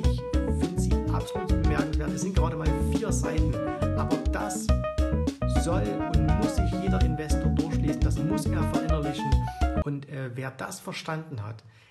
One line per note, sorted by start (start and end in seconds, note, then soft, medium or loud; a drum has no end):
0.03 0.15 B1 loud
0.03 0.15 B3 medium
0.03 0.10 B4 medium
0.03 kick loud
0.03 closed hi-hat medium
0.18 0.49 B4 medium
0.33 1.17 D#3 medium
0.33 1.17 A3 medium
0.33 1.18 C#4 medium
0.33 0.51 D#4 loud
0.33 0.51 A4 loud
0.33 0.52 C#5 loud
0.33 muted clean electric guitar stroke soft
0.33 kick loud
0.33 closed hi-hat medium
0.47 0.59 D#2 medium
0.47 0.58 A3 medium
0.47 0.61 A4 medium
0.62 0.92 F#4 medium
0.62 muted clean electric guitar stroke soft
0.62 snare loud
0.62 closed hi-hat medium
0.77 0.88 B1 medium
0.77 0.87 F#3 medium
0.77 muted clean electric guitar stroke soft
0.91 1.01 A3 medium
0.91 1.09 D#4 medium
0.91 1.22 A4 medium
0.91 1.06 A4 medium
0.91 1.06 D#5 medium
0.91 kick loud
0.91 closed hi-hat medium
1.06 1.17 A1 medium
1.06 muted clean electric guitar stroke soft
1.06 snare soft
1.20 1.35 B4 medium
1.20 muted clean electric guitar stroke soft
1.20 closed hi-hat medium
1.35 1.44 F#4 loud
1.35 1.89 A4 medium
1.35 muted fingered electric bass stroke medium
1.35 muted clean electric guitar stroke medium
1.49 1.71 F#1 medium
1.49 1.60 F#3 medium
1.49 1.67 D#4 medium
1.49 1.64 A4 medium
1.49 1.63 C#5 medium
1.49 kick medium
1.49 closed hi-hat medium
1.64 1.74 A3 medium
1.64 1.83 F#4 loud
1.64 kick medium
1.64 snare soft
1.78 1.96 D#4 medium
1.78 1.93 A4 medium
1.78 1.92 C#5 medium
1.78 muted clean electric guitar stroke soft
1.78 snare loud
1.78 closed hi-hat loud
1.93 muted clean electric guitar stroke soft
1.93 kick loud
2.06 2.18 F#3 medium
2.06 2.21 D#4 medium
2.06 2.21 A4 medium
2.06 2.21 C#5 medium
2.06 snare soft
2.06 open hi-hat medium
2.22 2.32 F#3 medium
2.22 muted clean electric guitar stroke soft
2.36 2.48 B1 loud
2.36 2.47 B3 medium
2.36 2.68 B4 medium
2.36 kick loud
2.36 closed hi-hat medium
2.65 4.94 D#3 medium
2.65 4.94 A3 soft
2.65 4.94 C#4 medium
2.65 2.83 D#4 medium
2.65 2.83 A4 medium
2.65 3.26 A4 medium
2.65 2.84 C#5 medium
2.65 muted clean electric guitar stroke soft
2.65 kick loud
2.65 closed hi-hat medium
2.80 2.91 D#2 medium
2.80 2.90 A3 medium
2.94 muted clean electric guitar stroke soft
2.94 snare loud
2.94 closed hi-hat medium
3.09 3.20 B1 medium
3.09 3.19 B3 loud
3.09 muted clean electric guitar stroke soft
3.24 3.33 B3 medium
3.24 3.44 D#4 medium
3.24 3.39 A4 medium
3.24 3.54 B4 medium
3.24 3.39 D#5 medium
3.24 open hi-hat medium
3.38 3.49 A1 medium
3.38 muted clean electric guitar stroke soft
3.38 kick medium
3.38 snare soft
3.53 3.70 D#4 medium
3.53 3.67 A4 medium
3.53 3.66 C#5 loud
3.53 3.83 D5 medium
3.53 muted clean electric guitar stroke soft
3.53 closed hi-hat medium
3.66 3.76 F#4 loud
3.66 muted clean electric guitar stroke medium
3.66 muted fingered electric bass stroke soft
3.81 4.03 F#1 medium
3.81 3.92 A3 medium
3.81 3.96 D#4 medium
3.81 3.96 A4 medium
3.81 3.96 C#5 medium
3.81 4.42 D#5 loud
3.81 closed hi-hat medium
3.97 4.06 A3 medium
3.97 4.34 F#4 loud
3.97 muted clean electric guitar stroke soft
3.97 snare soft
4.11 4.21 B3 medium
4.11 4.31 D#4 medium
4.11 4.26 A4 medium
4.11 4.25 C#5 medium
4.11 snare loud
4.11 closed hi-hat loud
4.26 muted clean electric guitar stroke soft
4.26 kick loud
4.40 4.53 D#4 medium
4.40 4.54 A4 medium
4.40 4.54 C#5 medium
4.40 4.53 F#5 medium
4.40 muted clean electric guitar stroke soft
4.40 open hi-hat medium
4.55 4.65 A3 medium
4.55 muted clean electric guitar stroke medium
4.69 4.80 B1 loud
4.69 4.79 B3 medium
4.69 4.83 D#5 loud
4.69 kick loud
4.69 closed hi-hat medium
4.84 5.14 D#5 medium
4.98 5.16 D#4 medium
4.98 5.16 A4 medium
4.98 5.16 C#5 loud
4.98 muted clean electric guitar stroke soft
4.98 kick loud
4.98 closed hi-hat medium
5.12 5.23 D#2 medium
5.12 5.23 A3 medium
5.12 5.25 B4 medium
5.27 muted clean electric guitar stroke soft
5.27 snare loud
5.27 closed hi-hat medium
5.41 5.53 B1 medium
5.41 5.52 B3 medium
5.41 5.57 D#5 medium
5.41 muted clean electric guitar stroke soft
5.55 6.39 D#3 medium
5.55 6.39 A3 soft
5.55 5.66 B3 medium
5.55 6.39 C#4 medium
5.55 5.76 D#4 medium
5.55 5.70 A4 medium
5.55 5.70 D#5 loud
5.55 6.01 F#5 loud
5.55 kick loud
5.55 closed hi-hat medium
5.70 5.82 A1 loud
5.70 muted clean electric guitar stroke soft
5.70 snare soft
5.85 6.02 D#4 medium
5.85 6.00 A4 loud
5.85 5.99 C#5 loud
5.85 muted clean electric guitar stroke soft
5.85 closed hi-hat medium
5.99 6.09 D#4 loud
5.99 6.30 F5 medium
5.99 muted fingered electric bass stroke soft
5.99 muted clean electric guitar stroke soft
6.14 6.36 F#1 loud
6.14 6.24 A3 medium
6.14 6.27 D#4 medium
6.14 6.28 A4 medium
6.14 6.27 C#5 medium
6.14 kick medium
6.14 closed hi-hat medium
6.28 6.38 A3 medium
6.28 6.65 D#4 loud
6.28 6.43 F#5 loud
6.28 muted clean electric guitar stroke soft
6.28 kick medium
6.28 snare soft
6.42 6.60 D#4 loud
6.42 6.58 A4 medium
6.42 6.57 C#5 loud
6.42 6.58 D#5 medium
6.42 muted clean electric guitar stroke soft
6.42 muted fingered electric bass stroke soft
6.42 snare loud
6.42 closed hi-hat loud
6.58 6.69 A1 medium
6.58 6.88 F5 medium
6.58 muted clean electric guitar stroke soft
6.58 kick loud
6.71 6.82 F#3 medium
6.71 6.85 D#4 medium
6.71 6.86 A4 medium
6.71 6.86 C#5 medium
6.71 open hi-hat medium
6.87 6.98 B1 loud
6.87 6.96 F#3 medium
6.87 8.27 F#5 medium
6.87 muted clean electric guitar stroke medium
7.01 7.12 B1 loud
7.01 7.11 B3 medium
7.01 kick loud
7.01 closed hi-hat medium
7.30 8.15 D#3 medium
7.30 8.16 A3 medium
7.30 8.16 C#4 medium
7.30 7.47 D#4 medium
7.30 7.48 A4 medium
7.30 7.48 C#5 medium
7.30 muted clean electric guitar stroke soft
7.30 kick loud
7.30 closed hi-hat medium
7.44 7.55 D#2 medium
7.44 7.54 A3 medium
7.59 muted clean electric guitar stroke soft
7.59 snare loud
7.59 closed hi-hat medium
7.73 7.84 B1 loud
7.73 7.82 B3 loud
7.73 muted clean electric guitar stroke soft
7.88 7.97 B3 medium
7.88 8.05 D#4 medium
7.88 8.03 A4 medium
7.88 8.02 D#5 medium
7.88 closed hi-hat medium
8.02 8.13 A1 medium
8.02 muted clean electric guitar stroke soft
8.02 kick loud
8.02 snare soft
8.16 8.43 D#3 soft
8.16 8.43 A3 soft
8.16 8.43 C#4 medium
8.16 8.34 D#4 loud
8.16 8.31 A4 medium
8.16 8.30 C#5 medium
8.16 muted clean electric guitar stroke soft
8.16 closed hi-hat medium
8.30 8.40 D#4 loud
8.30 muted clean electric guitar stroke soft
8.30 muted fingered electric bass stroke medium
8.45 8.67 F#1 medium
8.45 8.55 A3 medium
8.45 8.59 D#4 medium
8.45 8.60 A4 medium
8.45 8.58 C#5 medium
8.45 closed hi-hat medium
8.59 8.70 A3 medium
8.59 8.78 D#4 loud
8.59 muted clean electric guitar stroke soft
8.59 snare soft
8.74 8.84 B3 medium
8.74 8.92 D#4 loud
8.74 8.89 A4 loud
8.74 8.88 C#5 loud
8.74 8.90 F5 medium
8.74 snare loud
8.74 closed hi-hat loud
8.89 9.04 D#5 loud
8.89 muted clean electric guitar stroke soft
8.89 kick loud
9.03 9.17 D#4 medium
9.03 9.18 A4 medium
9.03 9.18 C#5 medium
9.03 9.11 F#5 medium
9.03 muted clean electric guitar stroke soft
9.03 snare soft
9.03 open hi-hat medium
9.18 9.28 A3 medium
9.18 9.48 A5 loud
9.18 muted clean electric guitar stroke soft
9.32 9.43 B1 loud
9.32 9.42 B3 medium
9.32 kick loud
9.32 closed hi-hat medium
9.48 9.62 F#5 medium
9.61 9.79 D#4 medium
9.61 9.79 A4 loud
9.61 9.79 C#5 loud
9.61 9.77 F5 loud
9.61 muted clean electric guitar stroke soft
9.61 kick loud
9.61 closed hi-hat medium
9.76 9.82 D#2 medium
9.76 9.82 A3 medium
9.76 9.82 D#5 medium